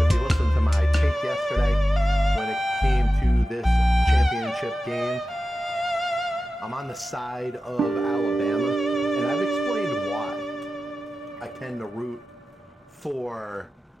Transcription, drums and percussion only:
0.10 kick, closed hi-hat
0.30 kick, cross-stick, closed hi-hat
0.73 closed hi-hat
0.94 cross-stick, closed hi-hat

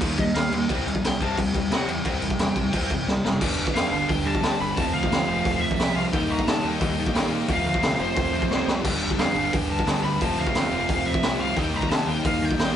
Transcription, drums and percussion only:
0.01 kick, crash
0.18 kick, crash
0.35 snare, crash
0.52 crash
0.69 kick, crash
0.88 crash
0.95 kick
1.04 snare, crash
1.21 kick, crash
1.38 kick, crash
1.55 kick, crash
1.72 snare, crash
1.89 crash
2.05 kick, crash
2.22 crash
2.30 kick
2.39 snare, crash
2.56 kick, crash
2.73 kick, crash
2.90 kick, crash
3.08 snare
3.25 snare
3.41 kick, crash
3.67 kick
3.76 snare, open hi-hat
4.09 kick, open hi-hat
4.35 kick
4.43 snare, open hi-hat
4.77 kick, open hi-hat
5.03 kick
5.12 snare, open hi-hat
5.45 kick, open hi-hat
5.71 kick
5.79 snare, open hi-hat
6.13 kick, open hi-hat
6.39 kick
6.47 snare, open hi-hat
6.81 kick, open hi-hat
7.06 kick
7.15 snare, open hi-hat
7.49 kick, open hi-hat
7.74 kick
7.83 snare, open hi-hat
8.16 kick, open hi-hat
8.42 kick
8.51 snare
8.68 snare
8.85 kick, crash
9.10 kick
9.19 snare, open hi-hat
9.53 kick, open hi-hat
9.79 kick
9.87 snare, open hi-hat
10.21 kick, open hi-hat
10.47 kick
10.55 snare, open hi-hat
10.89 kick, open hi-hat
11.14 kick
11.23 snare, open hi-hat
11.57 kick, open hi-hat
11.82 kick
11.91 snare, open hi-hat
12.25 kick, open hi-hat
12.51 kick
12.59 snare, open hi-hat

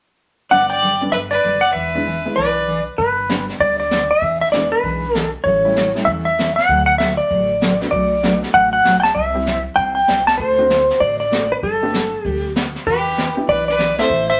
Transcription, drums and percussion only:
2.99 brush sweep, kick
3.29 snare, hi-hat pedal
3.49 snare
3.60 brush sweep, kick
3.91 snare, hi-hat pedal
4.22 brush sweep, kick
4.53 snare, hi-hat pedal
4.83 brush sweep, kick
5.15 snare, hi-hat pedal
5.45 brush sweep, kick
5.76 snare, hi-hat pedal
5.96 snare
6.07 brush sweep, kick
6.39 snare, hi-hat pedal
6.58 snare
6.69 brush sweep, kick
7.00 snare, hi-hat pedal
7.31 brush sweep, kick
7.62 snare, hi-hat pedal
7.81 snare
7.92 brush sweep, kick
8.23 snare, hi-hat pedal
8.43 snare
8.54 brush sweep, kick
8.85 snare, hi-hat pedal
9.04 snare
9.16 brush sweep, kick
9.47 snare, hi-hat pedal
9.77 brush sweep, kick
10.08 snare, hi-hat pedal
10.27 snare
10.39 brush sweep, kick
10.70 snare, hi-hat pedal
10.90 snare
11.01 brush sweep, kick
11.32 snare, hi-hat pedal
11.63 brush sweep, kick
11.94 snare, hi-hat pedal
12.25 brush sweep, kick
12.56 snare, hi-hat pedal
12.76 snare
12.87 brush sweep, kick
13.18 snare, hi-hat pedal
13.48 brush sweep, kick
13.79 snare, hi-hat pedal
13.98 snare
14.10 brush sweep, kick

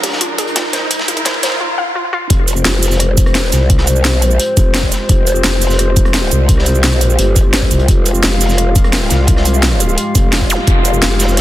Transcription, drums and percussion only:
0.03 kick, snare, closed hi-hat, open hi-hat
0.13 snare
0.21 kick, closed hi-hat
0.38 kick, closed hi-hat
0.47 closed hi-hat
0.56 kick, snare, closed hi-hat
0.73 kick, snare, closed hi-hat
0.91 kick, closed hi-hat
0.99 kick, snare
1.08 kick, closed hi-hat
1.17 kick, closed hi-hat
1.25 kick, snare, closed hi-hat
1.34 kick
1.43 kick, snare, closed hi-hat
1.52 kick
2.30 kick, closed hi-hat
2.48 closed hi-hat, cabasa
2.56 cabasa
2.65 snare, closed hi-hat
2.83 snare, closed hi-hat, open hi-hat, cabasa
2.91 snare, cabasa
3.00 cross-stick, closed hi-hat
3.17 kick, closed hi-hat, cabasa
3.26 cross-stick, closed hi-hat
3.35 snare, closed hi-hat
3.52 snare, closed hi-hat, cabasa
3.70 kick, closed hi-hat
3.78 cross-stick, snare
3.87 closed hi-hat, cabasa
3.96 cabasa
4.04 snare, closed hi-hat
4.13 cross-stick
4.22 closed hi-hat, cabasa
4.31 cabasa
4.40 closed hi-hat
4.57 kick, closed hi-hat, cabasa
4.74 snare, closed hi-hat
4.83 kick
4.92 snare, closed hi-hat, cabasa
5.09 kick, closed hi-hat
5.27 closed hi-hat, cabasa
5.36 cabasa
5.44 snare, closed hi-hat
5.61 snare, closed hi-hat, open hi-hat, cabasa
5.70 snare, cabasa
5.79 cross-stick, closed hi-hat
5.96 kick, closed hi-hat, cabasa
6.05 cross-stick, closed hi-hat
6.14 snare, closed hi-hat
6.31 closed hi-hat, cabasa
6.49 kick, closed hi-hat
6.58 cross-stick, snare
6.65 closed hi-hat, cabasa
6.75 cabasa
6.84 snare, closed hi-hat
6.92 cross-stick, closed hi-hat
7.01 closed hi-hat, cabasa
7.10 cabasa
7.19 closed hi-hat
7.36 kick, closed hi-hat, cabasa
7.53 snare, closed hi-hat
7.62 kick
7.71 closed hi-hat, cabasa
7.79 closed hi-hat
7.88 kick, closed hi-hat
8.06 closed hi-hat, cabasa
8.15 cabasa
8.23 snare, closed hi-hat
8.40 snare, closed hi-hat, open hi-hat, cabasa
8.49 snare, cabasa
8.58 cross-stick, closed hi-hat
8.76 kick, closed hi-hat, cabasa
8.84 cross-stick, closed hi-hat
8.93 snare, closed hi-hat
9.10 snare, closed hi-hat, cabasa
9.27 kick, closed hi-hat
9.37 cross-stick, snare
9.45 closed hi-hat, cabasa
9.54 cabasa
9.62 snare, closed hi-hat
9.72 cross-stick
9.80 closed hi-hat, cabasa
9.89 cabasa
9.97 closed hi-hat
10.15 kick, closed hi-hat, cabasa
10.32 snare, closed hi-hat
10.41 kick
10.50 snare, closed hi-hat, cabasa
10.67 kick, closed hi-hat
10.85 closed hi-hat, cabasa
10.94 cabasa
11.02 snare, closed hi-hat
11.19 snare, closed hi-hat, cabasa
11.29 snare, cabasa
11.37 cross-stick, closed hi-hat

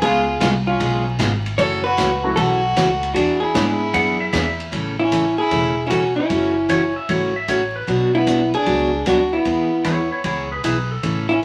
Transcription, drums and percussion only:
0.02 kick, ride
0.41 kick, snare, hi-hat pedal, ride
0.80 kick, ride
1.19 kick, snare, hi-hat pedal, ride
1.46 ride
1.59 kick, ride
1.98 kick, snare, hi-hat pedal, ride
2.37 kick, ride
2.76 kick, snare, hi-hat pedal, ride
3.03 ride
3.16 kick, ride
3.55 kick, snare, hi-hat pedal, ride
3.94 kick, ride
4.33 kick, snare, hi-hat pedal, ride
4.60 ride
4.73 kick, ride
5.12 kick, hi-hat pedal, ride
5.51 kick, ride
5.90 kick, hi-hat pedal, ride
6.30 kick, ride
6.69 kick, hi-hat pedal, ride
7.09 kick, ride
7.48 kick, hi-hat pedal, ride
7.88 kick, ride
8.27 kick, hi-hat pedal, ride
8.54 ride
8.66 kick, ride
9.06 kick, hi-hat pedal, ride
9.45 kick, ride
9.84 kick, hi-hat pedal, ride
10.24 kick, ride
10.64 kick, hi-hat pedal, ride
11.03 kick, ride

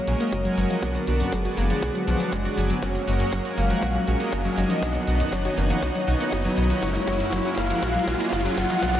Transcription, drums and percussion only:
0.07 open hi-hat
0.20 closed hi-hat
0.33 kick, closed hi-hat
0.45 closed hi-hat
0.58 open hi-hat
0.70 closed hi-hat
0.82 kick, closed hi-hat
0.95 open hi-hat
1.07 open hi-hat
1.20 closed hi-hat
1.32 kick, closed hi-hat
1.45 closed hi-hat
1.57 open hi-hat
1.70 closed hi-hat
1.82 kick, closed hi-hat
1.95 closed hi-hat
2.07 open hi-hat
2.20 closed hi-hat
2.33 kick, closed hi-hat
2.45 closed hi-hat
2.58 open hi-hat
2.70 closed hi-hat
2.83 kick, closed hi-hat
2.95 open hi-hat
3.08 open hi-hat
3.20 closed hi-hat
3.32 kick, closed hi-hat
3.45 closed hi-hat
3.58 open hi-hat
3.70 closed hi-hat
3.83 kick, closed hi-hat
4.08 open hi-hat
4.20 closed hi-hat
4.33 kick, closed hi-hat
4.45 closed hi-hat
4.57 open hi-hat
4.70 closed hi-hat
4.82 kick, closed hi-hat
4.95 open hi-hat
5.07 open hi-hat
5.20 closed hi-hat
5.33 kick, closed hi-hat
5.45 closed hi-hat
5.58 open hi-hat
5.70 closed hi-hat
5.83 kick, closed hi-hat
5.95 closed hi-hat
6.08 open hi-hat
6.20 closed hi-hat
6.33 kick, closed hi-hat
6.45 closed hi-hat
6.58 open hi-hat
6.70 closed hi-hat
6.83 kick, closed hi-hat
6.95 open hi-hat
7.08 kick, open hi-hat
7.20 closed hi-hat
7.33 kick, closed hi-hat
7.45 closed hi-hat
7.58 kick, open hi-hat
7.70 closed hi-hat
7.83 kick, closed hi-hat
8.08 kick, open hi-hat
8.20 closed hi-hat
8.33 kick, closed hi-hat
8.45 closed hi-hat
8.58 kick, open hi-hat
8.70 closed hi-hat
8.83 kick, closed hi-hat
8.95 kick, open hi-hat

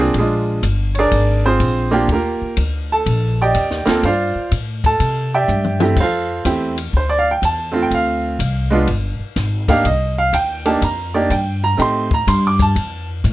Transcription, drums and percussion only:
0.14 kick, ride
0.63 kick, hi-hat pedal, ride
0.95 ride
1.11 kick, ride
1.60 kick, hi-hat pedal, ride
2.08 kick, ride
2.57 kick, hi-hat pedal, ride
3.06 kick, ride
3.55 kick, hi-hat pedal, ride
3.71 snare
3.87 snare, ride
4.03 kick, ride
4.52 kick, hi-hat pedal, ride
4.84 kick, ride
5.00 kick, ride
5.48 hi-hat pedal, high tom
5.64 mid tom
5.80 mid tom
5.97 kick, crash
6.45 kick, hi-hat pedal, ride
6.78 ride
6.94 kick
7.42 kick, hi-hat pedal, ride
7.91 kick, ride
8.39 kick, hi-hat pedal, ride
8.87 kick, ride
9.36 kick, snare, hi-hat pedal, ride
9.68 kick, ride
9.85 kick, ride
10.33 kick, hi-hat pedal, ride
10.65 ride
10.82 kick, ride
11.30 kick, hi-hat pedal, ride
11.79 kick, ride
12.11 kick
12.27 kick, hi-hat pedal, ride
12.59 kick, ride
12.76 kick, ride
13.24 kick, hi-hat pedal, ride

